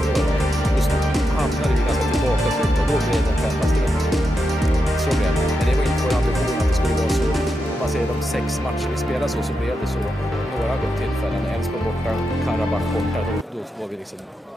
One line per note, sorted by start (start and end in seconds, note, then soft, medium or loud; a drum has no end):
0.00 0.11 D2 loud
0.00 0.37 D3 medium
0.00 3.58 D3 medium
0.00 7.55 G3 medium
0.00 0.37 A#3 medium
0.00 5.57 A#3 medium
0.00 0.37 D4 medium
0.00 0.37 G4 medium
0.00 1.62 G4 medium
0.00 0.14 A4 medium
0.00 0.37 A#4 medium
0.00 0.16 C5 medium
0.00 closed hi-hat soft
0.00 tambourine medium
0.15 0.36 D2 medium
0.15 0.39 A#4 medium
0.15 0.39 D5 medium
0.15 kick loud
0.15 snare loud
0.15 closed hi-hat medium
0.15 tambourine medium
0.28 closed hi-hat soft
0.28 tambourine soft
0.40 0.61 D2 medium
0.40 0.87 D3 loud
0.40 0.87 A#3 medium
0.40 0.87 D4 medium
0.40 0.87 G4 medium
0.40 0.87 A#4 medium
0.40 0.87 C5 loud
0.40 0.91 D5 loud
0.40 open hi-hat loud
0.53 closed hi-hat soft
0.53 tambourine medium
0.65 0.86 D2 loud
0.65 kick loud
0.65 closed hi-hat medium
0.65 tambourine soft
0.77 closed hi-hat soft
0.77 tambourine soft
0.90 1.10 D2 loud
0.90 1.36 D3 loud
0.90 1.36 A#3 medium
0.90 1.36 D4 medium
0.90 1.36 G4 medium
0.90 1.36 A#4 loud
0.90 1.13 D#5 medium
0.90 1.13 G5 loud
0.90 open hi-hat loud
1.02 closed hi-hat soft
1.02 tambourine medium
1.14 1.35 D2 medium
1.14 kick loud
1.14 snare loud
1.14 closed hi-hat medium
1.14 tambourine soft
1.27 closed hi-hat soft
1.27 tambourine soft
1.39 1.60 D2 medium
1.39 1.86 D3 medium
1.39 1.86 A#3 medium
1.39 1.86 D4 medium
1.39 1.86 G4 medium
1.39 1.86 D5 loud
1.39 open hi-hat loud
1.52 closed hi-hat soft
1.52 tambourine medium
1.64 1.74 D2 loud
1.64 1.88 G4 medium
1.64 1.90 A#4 medium
1.64 3.60 A5 medium
1.64 kick loud
1.64 closed hi-hat medium
1.64 tambourine soft
1.76 closed hi-hat soft
1.76 tambourine soft
1.89 2.10 D2 medium
1.89 2.35 D3 medium
1.89 2.35 A#3 medium
1.89 2.35 D4 medium
1.89 2.35 G4 medium
1.89 2.12 A4 medium
1.89 2.35 A#4 medium
1.89 2.12 C5 medium
1.89 snare medium
1.89 open hi-hat loud
2.01 closed hi-hat soft
2.01 tambourine medium
2.13 2.34 A1 medium
2.13 2.37 A#4 medium
2.13 2.37 D5 loud
2.13 kick loud
2.13 snare loud
2.13 closed hi-hat loud
2.13 tambourine medium
2.26 closed hi-hat soft
2.26 tambourine soft
2.38 2.49 A1 loud
2.38 2.85 D3 loud
2.38 2.85 A#3 medium
2.38 2.85 D4 medium
2.38 2.85 G4 medium
2.38 2.85 A#4 medium
2.38 2.85 C5 loud
2.38 2.90 D5 loud
2.38 open hi-hat loud
2.51 open hi-hat medium
2.51 tambourine medium
2.63 2.84 D2 medium
2.63 kick loud
2.63 closed hi-hat medium
2.63 tambourine medium
2.76 closed hi-hat soft
2.76 tambourine soft
2.88 3.09 A1 medium
2.88 3.35 D3 loud
2.88 3.35 A#3 medium
2.88 3.35 D4 medium
2.88 3.35 G4 medium
2.88 3.35 A#4 loud
2.88 3.12 D#5 medium
2.88 3.11 G5 loud
2.88 open hi-hat loud
3.00 closed hi-hat soft
3.00 tambourine medium
3.13 3.33 D2 medium
3.13 kick loud
3.13 snare loud
3.13 closed hi-hat medium
3.13 tambourine medium
3.25 closed hi-hat soft
3.25 tambourine soft
3.37 3.58 D2 medium
3.37 3.84 D#3 medium
3.37 3.84 A#3 medium
3.37 3.84 D#4 medium
3.37 3.84 G4 medium
3.37 3.84 D#5 loud
3.37 open hi-hat loud
3.50 closed hi-hat soft
3.50 tambourine medium
3.62 3.73 D#2 loud
3.62 7.55 D#3 medium
3.62 3.86 D#4 medium
3.62 7.55 G4 medium
3.62 3.88 G4 loud
3.62 kick loud
3.62 closed hi-hat medium
3.62 tambourine medium
3.75 closed hi-hat soft
3.75 tambourine soft
3.87 4.08 D#2 loud
3.87 4.34 D#3 medium
3.87 4.34 A#3 medium
3.87 4.34 D#4 medium
3.87 4.11 F4 medium
3.87 4.34 G4 medium
3.87 4.13 A4 medium
3.87 4.34 A#4 medium
3.87 open hi-hat loud
4.00 closed hi-hat soft
4.00 tambourine medium
4.12 4.33 D#2 medium
4.12 4.24 G4 medium
4.12 4.23 A#4 loud
4.12 kick loud
4.12 snare loud
4.12 closed hi-hat medium
4.12 tambourine medium
4.25 closed hi-hat soft
4.25 tambourine soft
4.37 4.57 D#2 medium
4.37 4.83 D#3 medium
4.37 4.83 A#3 medium
4.37 4.83 D#4 medium
4.37 4.83 G4 medium
4.37 4.83 A#4 loud
4.37 4.83 C5 loud
4.37 open hi-hat loud
4.49 closed hi-hat soft
4.49 tambourine medium
4.62 4.82 D#2 loud
4.62 kick loud
4.62 closed hi-hat medium
4.62 tambourine medium
4.74 closed hi-hat soft
4.74 tambourine soft
4.86 5.07 D#2 loud
4.86 5.33 D#3 medium
4.86 5.33 A#3 medium
4.86 5.33 D#4 medium
4.86 5.33 G4 medium
4.86 5.33 A#4 loud
4.86 5.10 C5 medium
4.86 5.12 D#5 loud
4.86 open hi-hat loud
4.99 closed hi-hat soft
4.99 tambourine medium
5.11 5.32 D#2 loud
5.11 5.35 G4 medium
5.11 5.34 A#4 loud
5.11 kick loud
5.11 snare loud
5.11 closed hi-hat loud
5.11 tambourine medium
5.24 closed hi-hat soft
5.24 tambourine soft
5.36 5.57 D#2 medium
5.36 5.83 D#3 medium
5.36 5.83 A#3 medium
5.36 5.83 D#4 medium
5.36 5.59 F4 medium
5.36 5.83 G4 medium
5.36 5.62 A4 loud
5.36 5.83 D#5 loud
5.36 open hi-hat loud
5.48 closed hi-hat soft
5.48 tambourine medium
5.61 5.71 D#2 loud
5.61 7.06 D#4 medium
5.61 7.06 G4 loud
5.61 kick loud
5.61 closed hi-hat loud
5.61 tambourine medium
5.73 closed hi-hat soft
5.73 tambourine soft
5.86 6.06 D#2 loud
5.86 6.32 D#3 medium
5.86 6.32 A#3 medium
5.86 6.32 D#4 medium
5.86 6.32 G4 medium
5.86 6.32 A#4 medium
5.86 snare medium
5.86 open hi-hat loud
5.98 closed hi-hat soft
5.98 tambourine medium
6.10 6.31 A#1 medium
6.10 kick loud
6.10 snare loud
6.10 closed hi-hat loud
6.10 tambourine medium
6.23 closed hi-hat soft
6.23 tambourine soft
6.35 6.45 A#1 loud
6.35 6.82 D#3 loud
6.35 6.82 A#3 medium
6.35 6.82 D#4 medium
6.35 6.82 G4 medium
6.35 6.82 C5 loud
6.35 open hi-hat loud
6.48 open hi-hat medium
6.48 tambourine medium
6.60 6.81 D#2 medium
6.60 kick loud
6.60 closed hi-hat medium
6.60 tambourine soft
6.72 closed hi-hat soft
6.72 tambourine soft
6.85 7.05 D#2 medium
6.85 7.31 D#3 loud
6.85 7.31 A#3 medium
6.85 7.31 D#4 medium
6.85 7.31 G4 medium
6.85 7.31 A#4 loud
6.85 open hi-hat loud
6.97 closed hi-hat soft
6.97 tambourine medium
7.09 7.30 D#2 loud
7.09 7.61 G4 loud
7.09 kick loud
7.09 snare loud
7.09 closed hi-hat loud
7.09 tambourine medium
7.22 snare medium
7.22 closed hi-hat soft
7.22 tambourine soft
7.34 7.55 D#2 medium
7.34 7.81 D3 medium
7.34 7.81 A3 medium
7.34 7.81 D4 medium
7.34 7.81 F4 medium
7.34 7.81 D5 medium
7.34 snare medium
7.34 open hi-hat loud
7.47 snare medium
7.47 closed hi-hat soft
7.47 tambourine medium
7.59 7.69 D2 medium
7.59 9.55 D3 medium
7.59 9.55 F3 medium
7.59 9.55 A3 medium
7.59 9.55 F4 medium
7.59 8.36 A4 loud
7.59 closed hi-hat medium
7.84 8.05 D2 medium
7.84 8.31 D3 medium
7.84 8.31 A3 medium
7.84 8.31 D4 medium
7.84 8.31 F4 medium
7.84 8.31 A4 medium
7.84 closed hi-hat medium
7.96 closed hi-hat soft
8.09 8.29 D2 medium
8.09 closed hi-hat medium
8.33 8.54 D2 medium
8.33 8.80 D3 medium
8.33 8.80 A3 medium
8.33 8.80 D4 medium
8.33 8.80 F4 medium
8.33 8.57 F4 medium
8.33 8.80 C5 medium
8.33 closed hi-hat medium
8.58 8.79 D2 medium
8.58 9.35 F4 medium
8.58 closed hi-hat medium
8.71 closed hi-hat soft
8.83 9.04 D2 medium
8.83 9.30 D3 medium
8.83 9.30 A3 medium
8.83 9.30 D4 medium
8.83 9.30 F4 medium
8.83 9.30 A4 medium
8.96 closed hi-hat soft
9.08 9.29 D2 medium
9.08 closed hi-hat medium
9.20 closed hi-hat soft
9.33 9.53 D2 medium
9.33 9.79 C3 medium
9.33 9.79 G3 medium
9.33 9.79 C4 medium
9.33 9.79 D#4 medium
9.33 10.03 G4 medium
9.33 9.79 A#4 medium
9.33 closed hi-hat medium
9.45 closed hi-hat soft
9.57 9.68 C2 medium
9.57 11.54 D#3 medium
9.57 11.54 G3 medium
9.57 11.54 C4 medium
9.57 11.54 G4 medium
9.57 closed hi-hat medium
9.70 closed hi-hat soft
9.82 10.03 C2 medium
9.82 10.29 C3 medium
9.82 10.29 G3 medium
9.82 10.29 C4 medium
9.82 10.29 D#4 medium
9.82 10.29 G4 medium
9.82 closed hi-hat medium
9.95 closed hi-hat soft
10.07 10.28 G1 medium
10.07 closed hi-hat medium
10.20 closed hi-hat soft
10.32 10.42 G1 medium
10.32 10.79 C3 medium
10.32 10.79 G3 medium
10.32 10.79 C4 medium
10.32 10.79 D#4 medium
10.32 10.79 A4 medium
10.32 closed hi-hat medium
10.44 closed hi-hat soft
10.57 10.77 C2 medium
10.57 closed hi-hat medium
10.69 closed hi-hat soft
10.81 11.02 G1 medium
10.81 11.28 C3 medium
10.81 11.28 G3 medium
10.81 11.28 C4 medium
10.81 11.28 D#4 medium
10.81 11.28 G4 medium
10.94 closed hi-hat soft
11.06 11.27 C2 medium
11.06 11.57 D#4 loud
11.06 closed hi-hat medium
11.19 closed hi-hat soft
11.31 11.52 C2 medium
11.31 11.78 A3 medium
11.31 11.78 C4 medium
11.31 11.78 F4 medium
11.31 11.78 D5 medium
11.31 closed hi-hat medium
11.43 closed hi-hat soft
11.56 11.66 F1 medium
11.56 13.41 F3 medium
11.56 13.41 A3 medium
11.56 13.41 C4 medium
11.56 12.33 F4 loud
11.56 13.41 A4 medium
11.56 closed hi-hat medium
11.68 closed hi-hat soft
11.81 12.01 F1 loud
11.81 12.27 A3 medium
11.81 12.27 C4 medium
11.81 12.27 F4 medium
11.81 12.27 A4 medium
11.81 closed hi-hat medium
11.93 closed hi-hat soft
12.05 12.26 F1 medium
12.05 closed hi-hat medium
12.18 closed hi-hat soft
12.30 12.51 F1 medium
12.30 12.77 A3 medium
12.30 12.77 C4 medium
12.30 12.54 D4 loud
12.30 12.77 F4 medium
12.30 12.77 C5 loud
12.30 closed hi-hat medium
12.43 closed hi-hat soft
12.55 12.76 F1 medium
12.55 13.32 D4 loud
12.55 closed hi-hat medium
12.67 closed hi-hat soft
12.80 13.00 F1 loud
12.80 13.26 A3 medium
12.80 13.26 C4 medium
12.80 13.26 F4 medium
12.80 13.26 A4 loud
12.92 closed hi-hat soft
13.04 13.25 F1 medium
13.04 closed hi-hat medium
13.17 closed hi-hat soft
13.29 13.41 F1 medium
13.29 13.41 C3 medium
13.29 13.41 G3 medium
13.29 13.41 C4 medium
13.29 13.41 D#4 medium
13.29 13.41 A#4 medium
13.29 closed hi-hat medium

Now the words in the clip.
vi var där. Då stod, hamnade vi ganska tillbakatryckta och då blev det en fembackslinje så blev det. Men det var inte vår ambition att det skulle vara så. Om man säger de sex matcher vi spelade så, så blev det så några tillfällen. Elfsborg borta, Karabach borta, då, då var vi liksom